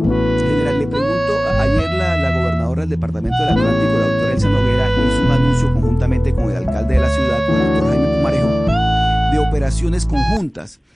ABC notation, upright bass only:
X:1
M:4/4
L:1/8
Q:"Swing" 1/4=70
K:A
V:1 name="Upright bass" clef=bass
A,,,3 G,,, E,,3 B,,, | A,,,2 G,,,2 E,,,2- (3E,,, B,,, C,, | D,,4 A,,,4 |]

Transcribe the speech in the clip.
General, le pregunto, ayer la, la, gobernadora del Departamento del Atlántico, la doctora Elsa Noguera, hizo un anuncio conjuntamente con el alcalde de la ciudad, con el doctor Jaime Pumarejo, de operaciones conjuntas